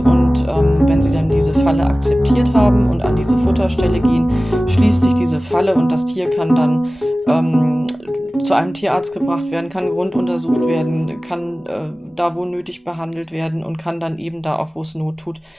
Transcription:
X:1
M:5/4
L:1/16
Q:1/4=119
K:Bmix
V:1 name="Felt piano"
B,4 G2 C4 G2 C4 G2 B,2 | B,4 F2 B,4 F2 B,4 F2 B,2 | B,4 G2 B,4 G2 B,4 G2 B,2 | B,4 G2 C4 G2 C4 G2 B,2 |
[B,DFB]16- [B,DFB]4 |]
V:2 name="Double bass" clef=bass
C,,4 C,,2 z G,,,2 z C,,2 z2 C,,2 z C,,2 z | B,,,4 A,,,2 z D,,2 z A,,,2 z2 A,,,2 z F,,2 z | z16 z4 | z16 z4 |
z16 z4 |]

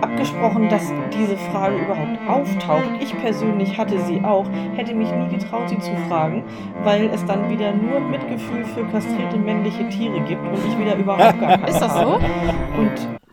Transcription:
X:1
M:3/4
L:1/16
Q:1/4=110
K:F
V:1 name="Cello" clef=bass
B,, D, F, G, F, E, D, C, A, G, F, D, | C, E, A, B, A, F, G, F, C B, A, E, | D,, F, G, A, C,, F, G, A, C,, E, A, B, | F,, F, G, A, F, G, F, E, C, B,, A,, G,, |
F,, A, F,, F, F,, B, F, G, E, D, C, B,, | A,, A, A,, F, A,, B, F, G, F, A, B, G, | D,, A, D,, F, D,, B, F, G, F, A, B, G, | F,, A, F,, D, E, F, E, C, D, C, B,, A,, |]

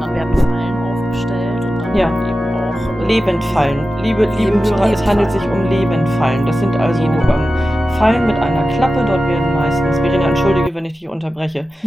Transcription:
X:1
M:3/4
L:1/8
Q:1/4=68
K:Bbm
V:1 name="Pipe organ"
B4 d2 | c3 c =A2 | d4 g2 | f3 f d2 |]
V:2 name="Pipe organ"
[B,,,B,,B,DF]4 [B,,,B,,B,EG]2 | [=A,,,=A,,CEF]6 | [B,,,B,,B,DF]4 [E,,,E,,CEG]2 | [D,,,D,,DFB]6 |]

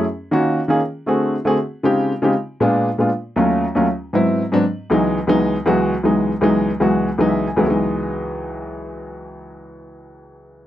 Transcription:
X:1
M:4/4
L:1/16
Q:1/4=157
K:C#m
V:1 name="Grand piano"
z16 | z16 | z16 | z16 |
z12 e2 g2 | z16 | z16 |]
V:2 name="Grand piano"
z3 [D,^A,C^EF]3 z [D,A,CEG] z3 [=D,=A,=CFG]3 z [D,A,CFG] | z3 [C,G,^B,D^E=G]3 z [C,^G,B,DE=G] z3 [^A,,^G,=B,=DE]3 z [A,,G,B,DE] | z3 [D,,F,A,C^E]3 z [D,,F,A,CE] z3 [G,,F,B,^B,=E]3 z [G,,F,=B,^B,=D] | z3 [C,,E,F,G,B,D]3 z [C,,E,F,G,B,D]3 z [C,,E,F,G,B,F]3 z [C,,E,F,G,B,D]- |
[C,,E,F,G,B,D]2 z [C,,E,F,G,B,D]3 z [C,,E,F,G,B,F]3 z [C,,E,F,G,B,D]3 z [C,,E,F,G,B,E] | [C,,E,F,G,B,D]16- | [C,,E,F,G,B,D]16 |]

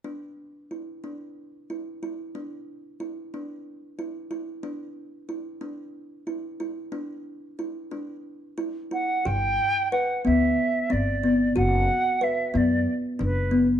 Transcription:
X:1
M:7/8
L:1/16
Q:1/4=92
K:Dmix
V:1 name="Flute"
z12 z2 | z12 z2 | z12 z2 | z12 f2 |
g4 f2 e4 d4 | f4 e2 d2 z2 B3 z |]
V:2 name="Kalimba"
D4 E2 D4 E2 E2 | D4 E2 D4 E2 E2 | D4 E2 D4 E2 E2 | D4 E2 D4 E2 E2 |
G4 B2 B,4 C2 B,2 | F4 B2 B,4 D2 B,2 |]
V:3 name="Upright bass" clef=bass
z12 z2 | z12 z2 | z12 z2 | z12 z2 |
G,,,2 z4 D,,2 z2 G,,,4 | F,,,2 z4 F,,2 z2 F,,,4 |]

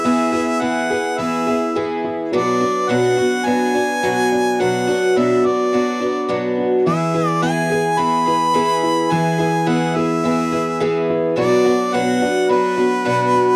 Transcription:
X:1
M:4/4
L:1/8
Q:1/4=106
K:Bdor
V:1 name="Harmonica"
e2 f2 e3 z | d2 f2 g4 | f2 e d4 z | e2 g2 b4 |
g2 f e4 z | d2 f2 B4 |]
V:2 name="Twelve-string acoustic guitar"
[E,B,EG] [B,EG] [E,B,EG] [B,EG] [E,B,EG] [B,EG] [E,B,EG]2 | [B,,F,B,DF] [B,DF] [B,,F,B,DF] [B,DF] [F,B,DF] [B,DF] [B,,F,B,DF]2 | [B,,F,B,DF] [B,DF] [B,,F,B,DF] [B,DF] [F,B,DF] [B,DF] [B,,F,B,DF]2 | [E,B,EG] [B,EG] [E,B,EG] [B,EG] [E,B,EG] [B,EG] [E,B,EG]2 |
[E,B,EG] [B,EG] [E,B,EG] [B,EG] [E,B,EG] [B,EG] [E,B,EG]2 | [B,,F,B,DF] [B,DF] [B,,F,B,DF] [B,DF] [F,B,DF] [B,DF] [B,,F,B,DF]2 |]
V:3 name="Upright piano"
[B,EG] E B, G B, E G E | F, D B, F B, D F D | F, D B, F B, D F D | E, E B, G B, E G E |
E, E B, G B, E G E | F, B, F, D F, B, D B, |]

